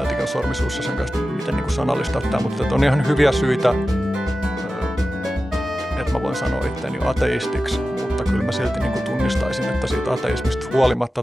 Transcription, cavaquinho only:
\new Staff \with { instrumentName = "Cavaquinho" } { \time 4/4 \key a \dorian \tempo 4 = 110 <d' a' b' f''>8 <d' a' b' f''>16 <d' a' b' f''>16 r16 <a' b' f''>16 <d' a' b' f''>16 <a' b' f''>16 <d' gis' b' e''>8 <d' gis' b' e''>16 <d' gis' b' e''>16 r8 <d' gis' b' e''>16 <gis' b' e''>16 | <g' c'' e'' a''>8 <g' c'' e'' a''>16 <g' c'' e'' a''>16 r16 <c'' e'' a''>16 <g' c'' e'' a''>16 <c'' e'' a''>16 <g' c'' e'' a''>8 <g' c'' e'' a''>16 <g' c'' e'' a''>16 r8 <g' c'' e'' a''>16 <c'' e''>16 | <e' a' cis'' fis''>8 <e' a' cis'' fis''>16 <e' a' cis'' fis''>16 r16 <a' cis'' fis''>16 <e' a' cis'' fis''>16 <a' cis'' fis''>16 <f' a' c'' ees''>8 <f' a' c'' ees''>16 <f' a' c'' ees''>16 r8 <f' a' c'' ees''>16 <a' c'' ees''>16 | <d' g' b' e''>8 <d' g' b' e''>16 <d' g' b' e''>16 r16 <g' b' e''>16 <d' g' b' e''>16 <g' b' e''>16 <d' g' b' e''>8 <d' g' b' e''>16 <d' g' b' e''>16 r8 <d' g' b' e''>16 <g' b' e''>16 |
<g' c'' e'' a''>8 <g' c'' e'' a''>16 <g' c'' e'' a''>16 r16 <c'' e'' a''>16 <g' c'' e'' a''>16 <c'' e'' a''>16 <fis' a' c'' d''>8 <fis' a' c'' d''>16 <fis' a' c'' d''>16 r8 <fis' a' c'' d''>16 <a' c'' d''>16 | }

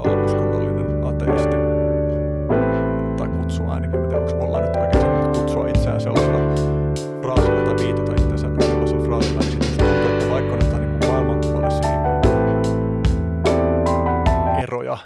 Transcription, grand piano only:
<<
  \new Staff \with { instrumentName = "Grand piano" } { \time 6/8 \key g \major \tempo 4. = 49 << { r2. | r4. r16 <g' c''>16 <a' d''>8 <b' e''>16 <d'' g''>16~ | <d'' g''>16 r2 r8. | r2. |
r2 r16 <d'' g''>16 <e'' a''>16 <b' fis''>16~ | <b' fis''>16 r4. r16 <g'' b'' c'''>16 <fis'' b''>16 <e'' a''>16 <d'' g''>16 | } \\ { <d' fis' g' a' b'>4 r8 <d' fis' g' a' cis'' d''>4 r8 | <b c' e' g' a' b'>4 r2 | <c' d' g' a' b' c''>4 r8 <d' e' fis' a' c''>4 r8 | <d' fis' g' a' bes' b'>4 r8 <d' fis' g' a' d''>4 r8 |
<d' fis' g' a' b'>4 r8 <d' fis' g' a' d''>4 r8 | <c' e' g' a' b'>4 r8 <b c' e' g' a' d''>4 r8 | } >> }
  \new Staff \with { instrumentName = "Grand piano" } { \clef bass \time 6/8 \key g \major g,4. r4. | a,4. r4. | d4. d4. | g,4. r4. |
g,4. r4. | a,4. r4. | }
>>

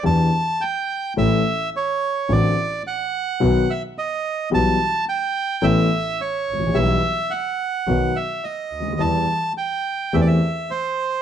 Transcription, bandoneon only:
\new Staff \with { instrumentName = "Bandoneon" } { \time 4/4 \key e \minor \tempo 4 = 107 a''4 g''4 e''4 cis''4 | d''4 fis''4. e''8 dis''4 | a''4 g''4 e''4 cis''4 | e''4 fis''4. e''8 dis''4 |
a''4 g''4 e''32 d''32 e''8. c''4 | }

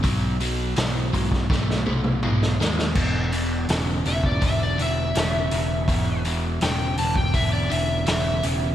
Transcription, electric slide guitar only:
\new Staff \with { instrumentName = "Electric slide guitar" } { \time 4/4 \key b \phrygian \tempo 4 = 82 r1 | r4. e''16 d''16 e''16 d''16 e''4.~ | e''8 r8 g''8 a''16 g''16 e''16 d''16 e''8 e''8 r8 | }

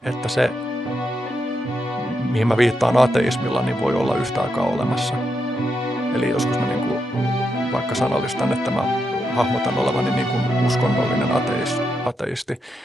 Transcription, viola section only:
\new Staff \with { instrumentName = "Viola section" } { \time 3/4 \key b \minor \tempo 4 = 75 << { r2. | r2. | r2. | r2. |
d'4 b4 d'4 | } \\ { d'8 b8 d'8 b8 d'8 b8 | cis'8 ais8 cis'8 ais8 cis'8 ais8 | d'8 b8 d'8 b8 d'8 b8 | g8 b8 g8 b8 g8 b8 |
fis8 g8 fis8 e4. | } >> }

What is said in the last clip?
että se mihin mä viittaan ateismilla, niin voi olla yhtä aikaa olemassa. Eli joskus mä niin kuin vaikka sanallistan, että mä hahmotan olevani niin kuin uskonnollinen ateis, ateisti.